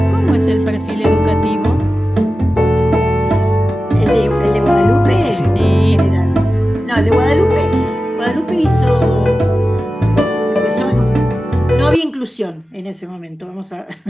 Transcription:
0.00 0.84 F#1 loud
0.00 0.62 E3 medium
0.00 1.02 F#3 medium
0.00 0.62 A3 soft
0.00 0.62 C4 medium
0.00 1.02 C4 medium
0.00 1.02 E4 medium
0.00 1.01 A4 medium
0.00 1.02 A4 medium
0.00 1.03 A5 loud
0.28 0.41 D4 medium
0.66 muted nylon-string guitar stroke soft
0.89 0.98 D4 medium
1.02 1.39 F1 medium
1.02 2.53 D#3 medium
1.02 2.52 D#3 medium
1.02 2.53 F3 medium
1.02 2.52 G3 medium
1.02 2.53 A3 medium
1.02 2.52 A3 soft
1.02 2.52 D4 medium
1.02 1.17 D#4 medium
1.02 2.14 A4 medium
1.02 2.14 A5 medium
1.43 muted nylon-string guitar stroke soft
1.64 1.79 F1 medium
1.64 1.73 B3 medium
1.80 2.15 G1 medium
1.80 muted nylon-string guitar stroke soft
2.16 2.30 A3 medium
2.39 2.54 F1 medium
2.39 2.48 C4 medium
2.53 3.27 E1 medium
2.53 4.05 E3 medium
2.53 4.05 G3 medium
2.53 3.65 G3 soft
2.53 3.65 A3 soft
2.53 3.66 D4 soft
2.53 4.05 F#4 medium
2.53 3.66 F#4 medium
2.53 4.05 A4 medium
2.53 2.91 A4 medium
2.53 5.55 D5 medium
2.92 3.06 E4 medium
2.92 4.03 A4 medium
3.31 3.66 G1 medium
3.31 3.44 E4 medium
3.69 muted nylon-string guitar stroke soft
3.91 4.06 A1 medium
3.91 4.00 D4 medium
4.06 4.79 C#2 medium
4.06 5.57 C#3 medium
4.06 5.57 B3 medium
4.06 4.60 B3 medium
4.06 4.19 D4 medium
4.06 4.61 D4 medium
4.06 5.57 F4 medium
4.06 4.61 F4 medium
4.06 4.31 B4 loud
4.31 4.66 G#4 medium
4.45 muted nylon-string guitar stroke soft
4.66 4.76 C#4 medium
4.66 5.40 F4 medium
4.84 5.18 G#1 medium
5.05 5.14 D4 medium
5.21 muted nylon-string guitar stroke soft
5.44 5.58 G1 medium
5.44 5.53 C#4 medium
5.57 6.31 F#1 loud
5.57 7.09 F#3 medium
5.57 6.12 A3 soft
5.57 7.08 C4 medium
5.57 6.12 C4 soft
5.57 7.08 E4 medium
5.57 6.13 E4 medium
5.57 11.96 A4 medium
5.99 6.11 E4 medium
6.36 6.70 G#1 medium
6.36 6.49 E4 medium
6.75 muted nylon-string guitar stroke soft
6.96 7.10 F#1 medium
6.96 7.05 D4 medium
7.10 7.83 F1 medium
7.10 8.61 F3 medium
7.10 7.64 A3 medium
7.10 7.64 B3 medium
7.10 7.25 D4 medium
7.10 8.61 D#4 medium
7.10 7.65 D#4 medium
7.10 7.47 A4 medium
7.10 8.61 B4 medium
7.50 8.67 A4 medium
7.50 muted nylon-string guitar stroke soft
7.73 7.81 C4 medium
7.88 muted nylon-string guitar stroke soft
8.26 8.39 B3 medium
8.48 8.57 A3 medium
8.62 9.35 E1 loud
8.62 11.96 E3 medium
8.62 11.96 G3 medium
8.62 11.96 D4 medium
8.62 11.96 F#4 medium
8.62 8.85 G4 medium
8.87 9.24 B4 medium
9.01 10.11 G3 medium
9.01 10.11 A3 medium
9.01 10.11 D4 soft
9.01 9.14 E4 medium
9.01 10.11 F#4 medium
9.26 9.96 B4 loud
9.40 9.75 G1 medium
9.40 9.53 E4 medium
9.78 muted nylon-string guitar stroke soft
10.01 10.14 A1 medium
10.01 10.10 D4 medium
10.15 10.49 G3 medium
10.15 10.49 A3 soft
10.15 10.49 D4 medium
10.15 10.29 D4 medium
10.15 10.50 F#4 medium
10.15 10.54 D5 loud
10.55 11.71 D5 loud
10.55 muted nylon-string guitar stroke soft
10.77 10.86 B3 medium
10.92 11.26 B1 medium
11.15 11.24 D4 medium
11.31 muted nylon-string guitar stroke soft
11.52 11.67 F1 medium
11.52 11.61 B3 medium
11.67 11.96 E1 loud
11.67 11.90 B4 medium
11.91 11.96 B4 medium

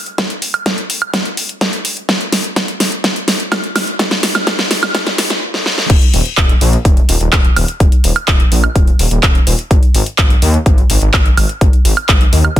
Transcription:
0.06 closed hi-hat soft
0.18 kick loud
0.18 snare medium
0.18 closed hi-hat medium
0.30 closed hi-hat soft
0.42 open hi-hat loud
0.54 closed hi-hat soft
0.54 high woodblock medium
0.66 kick loud
0.66 snare medium
0.66 closed hi-hat medium
0.78 closed hi-hat soft
0.90 open hi-hat loud
1.02 closed hi-hat soft
1.02 high woodblock medium
1.14 kick loud
1.14 snare medium
1.14 closed hi-hat medium
1.25 closed hi-hat soft
1.37 open hi-hat loud
1.49 closed hi-hat soft
1.61 kick loud
1.61 snare medium
1.61 closed hi-hat medium
1.73 closed hi-hat soft
1.85 open hi-hat loud
1.97 closed hi-hat soft
2.09 kick loud
2.09 snare medium
2.09 closed hi-hat medium
2.21 closed hi-hat soft
2.32 snare medium
2.32 open hi-hat loud
2.44 closed hi-hat soft
2.56 kick loud
2.56 snare medium
2.56 closed hi-hat medium
2.68 closed hi-hat soft
2.80 snare medium
2.80 open hi-hat loud
2.92 closed hi-hat soft
3.04 kick loud
3.04 snare medium
3.04 closed hi-hat medium
3.16 closed hi-hat soft
3.28 snare medium
3.28 open hi-hat loud
3.40 closed hi-hat soft
3.52 kick loud
3.52 snare medium
3.52 closed hi-hat medium
3.52 high woodblock medium
3.64 closed hi-hat soft
3.76 snare medium
3.76 open hi-hat loud
3.76 high woodblock medium
3.87 closed hi-hat soft
3.99 kick loud
3.99 snare medium
3.99 closed hi-hat medium
4.11 snare medium
4.11 closed hi-hat soft
4.23 snare medium
4.23 open hi-hat loud
4.35 snare medium
4.35 closed hi-hat soft
4.35 high woodblock medium
4.47 kick loud
4.47 snare loud
4.47 closed hi-hat medium
4.59 snare medium
4.59 closed hi-hat soft
4.71 snare loud
4.71 open hi-hat loud
4.83 snare medium
4.83 closed hi-hat soft
4.83 high woodblock medium
4.95 kick loud
4.95 snare loud
4.95 closed hi-hat medium
5.07 snare medium
5.07 closed hi-hat soft
5.18 snare loud
5.18 open hi-hat loud
5.30 snare medium
5.30 closed hi-hat soft
5.54 snare medium
5.66 snare medium
5.78 snare medium
5.90 5.97 D#1 loud
5.90 kick loud
5.90 closed hi-hat medium
5.90 crash loud
6.02 closed hi-hat soft
6.14 6.21 D#1 medium
6.14 open hi-hat loud
6.26 closed hi-hat soft
6.37 6.53 D#1 medium
6.37 kick loud
6.37 clap loud
6.37 closed hi-hat medium
6.49 closed hi-hat soft
6.61 6.76 A#1 medium
6.61 open hi-hat loud
6.73 closed hi-hat soft
6.85 7.00 D#1 medium
6.85 kick loud
6.85 closed hi-hat medium
6.97 closed hi-hat soft
7.09 7.16 D#1 loud
7.09 open hi-hat loud
7.21 7.28 D#1 medium
7.21 closed hi-hat soft
7.33 7.48 D#1 medium
7.33 kick loud
7.33 clap loud
7.33 closed hi-hat medium
7.33 high woodblock medium
7.45 closed hi-hat soft
7.56 7.64 D#1 loud
7.56 open hi-hat loud
7.56 high woodblock medium
7.68 closed hi-hat soft
7.80 7.88 D#1 loud
7.80 kick loud
7.80 closed hi-hat medium
7.92 closed hi-hat soft
8.04 8.12 D#1 medium
8.04 open hi-hat loud
8.16 closed hi-hat soft
8.16 high woodblock medium
8.28 8.43 D#1 medium
8.28 kick loud
8.28 clap loud
8.28 closed hi-hat medium
8.40 closed hi-hat soft
8.52 8.67 A#1 loud
8.52 open hi-hat loud
8.64 closed hi-hat soft
8.64 high woodblock medium
8.75 8.91 D#1 medium
8.75 kick loud
8.75 closed hi-hat medium
8.87 closed hi-hat soft
8.99 9.07 D#1 loud
8.99 open hi-hat loud
9.11 9.19 D#1 medium
9.11 closed hi-hat soft
9.23 9.38 D#1 medium
9.23 kick loud
9.23 clap loud
9.23 closed hi-hat medium
9.35 closed hi-hat soft
9.47 9.54 D#1 medium
9.47 open hi-hat loud
9.59 closed hi-hat soft
9.71 9.78 G#1 loud
9.71 kick loud
9.71 closed hi-hat medium
9.83 closed hi-hat soft
9.94 10.02 G#1 medium
9.94 open hi-hat loud
10.06 closed hi-hat soft
10.18 10.34 G#1 medium
10.18 kick loud
10.18 clap loud
10.18 closed hi-hat medium
10.30 closed hi-hat soft
10.42 10.57 D#2 loud
10.42 open hi-hat loud
10.54 closed hi-hat soft
10.66 10.81 G#1 medium
10.66 kick loud
10.66 closed hi-hat medium
10.78 closed hi-hat soft
10.90 10.97 G#1 loud
10.90 open hi-hat loud
11.02 11.09 G#1 medium
11.02 closed hi-hat soft
11.14 11.29 G#1 medium
11.14 kick loud
11.14 clap loud
11.14 closed hi-hat medium
11.14 high woodblock medium
11.26 closed hi-hat soft
11.37 11.45 G#1 medium
11.37 open hi-hat loud
11.37 high woodblock medium
11.49 closed hi-hat soft
11.61 11.69 G#1 loud
11.61 kick loud
11.61 closed hi-hat medium
11.73 closed hi-hat soft
11.85 11.93 G#1 medium
11.85 open hi-hat loud
11.97 closed hi-hat soft
11.97 high woodblock medium
12.09 12.24 G#1 medium
12.09 kick loud
12.09 clap loud
12.09 closed hi-hat medium
12.21 closed hi-hat soft
12.33 12.48 D#2 loud
12.33 open hi-hat loud
12.45 closed hi-hat soft
12.45 high woodblock medium

